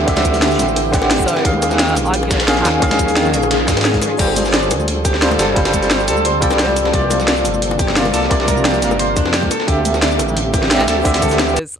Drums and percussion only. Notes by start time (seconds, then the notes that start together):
0.08 kick, snare, closed hi-hat
0.16 snare, closed hi-hat, high bongo, high conga
0.25 kick, closed hi-hat, shaker
0.33 snare, closed hi-hat, high conga, shaker
0.42 snare, closed hi-hat, high bongo
0.51 shaker
0.59 snare, closed hi-hat, high conga, shaker
0.68 shaker
0.76 closed hi-hat, high bongo
0.93 kick, snare, closed hi-hat, shaker
1.02 snare, high bongo
1.11 snare, closed hi-hat
1.20 kick
1.28 closed hi-hat, shaker
1.36 snare, high bongo
1.45 kick, closed hi-hat
1.54 high conga
1.62 closed hi-hat, high bongo, shaker
1.71 snare, high conga, shaker
1.79 snare, closed hi-hat
1.88 shaker
1.95 closed hi-hat, high bongo, high conga, shaker
2.06 shaker
2.14 closed hi-hat
2.23 high bongo
2.31 kick, snare, closed hi-hat, shaker
2.40 snare, closed hi-hat
2.48 snare, closed hi-hat
2.57 closed hi-hat, high bongo
2.65 snare, closed hi-hat, shaker
2.82 kick, closed hi-hat, high bongo
2.91 snare, closed hi-hat, high conga
2.99 kick, closed hi-hat, shaker
3.08 closed hi-hat, high conga, shaker
3.16 snare, closed hi-hat, high bongo
3.25 shaker
3.34 closed hi-hat, high conga, shaker
3.43 high bongo, shaker
3.51 snare, closed hi-hat
3.68 kick, snare, closed hi-hat, shaker
3.77 snare, closed hi-hat, high bongo
3.81 snare, closed hi-hat
3.85 snare, closed hi-hat
3.94 kick, snare, closed hi-hat
4.02 closed hi-hat, high bongo, shaker
4.19 kick, closed hi-hat, crash
4.36 closed hi-hat, high conga, shaker
4.44 snare, high bongo, shaker
4.54 snare, closed hi-hat
4.63 shaker
4.71 closed hi-hat, high bongo, shaker
4.80 high conga, shaker
4.88 closed hi-hat
5.05 kick, closed hi-hat, high bongo, shaker
5.14 snare
5.22 snare, closed hi-hat
5.31 closed hi-hat, high bongo, high conga
5.39 snare, closed hi-hat, shaker
5.56 kick, snare, closed hi-hat
5.65 snare, closed hi-hat, high bongo
5.73 kick, closed hi-hat, high conga, shaker
5.82 snare, closed hi-hat, shaker
5.91 snare, closed hi-hat, high bongo
6.00 shaker
6.08 snare, closed hi-hat, shaker
6.16 high conga, shaker
6.25 closed hi-hat, high bongo
6.42 kick, closed hi-hat, shaker
6.50 snare, high bongo
6.59 snare, closed hi-hat
6.68 high conga
6.76 closed hi-hat, shaker
6.85 snare, high bongo
6.93 kick, closed hi-hat
7.10 closed hi-hat, high bongo, high conga, shaker
7.20 snare, shaker
7.28 snare, closed hi-hat
7.37 shaker
7.45 closed hi-hat, high bongo, shaker
7.54 high conga, shaker
7.62 closed hi-hat
7.71 high bongo
7.79 kick, closed hi-hat, shaker
7.88 snare
7.96 snare, closed hi-hat
8.05 closed hi-hat, high bongo, high conga
8.14 snare, closed hi-hat, open hi-hat, shaker
8.23 snare
8.31 kick, closed hi-hat, high bongo
8.40 snare
8.48 kick, closed hi-hat, high conga, shaker
8.57 shaker
8.65 snare, closed hi-hat, high bongo
8.74 shaker
8.82 snare, closed hi-hat, shaker
8.91 high bongo, high conga, shaker
8.99 closed hi-hat
9.16 kick, closed hi-hat, shaker
9.26 snare, high bongo
9.34 snare, closed hi-hat
9.43 kick, high conga
9.51 closed hi-hat, high bongo, shaker
9.60 snare
9.68 kick, closed hi-hat
9.85 closed hi-hat, high conga, shaker
9.94 snare, high bongo, shaker
10.02 snare, closed hi-hat
10.11 shaker
10.19 closed hi-hat, high bongo, shaker
10.29 high conga, shaker
10.37 closed hi-hat
10.54 kick, closed hi-hat, high bongo, shaker
10.63 snare
10.71 snare, closed hi-hat
10.80 closed hi-hat, high bongo, high conga
10.88 snare, closed hi-hat, shaker
11.05 kick, snare, closed hi-hat
11.14 snare, closed hi-hat, high bongo
11.22 kick, closed hi-hat, high conga, shaker
11.31 snare, closed hi-hat, shaker
11.39 snare, closed hi-hat, high bongo
11.48 shaker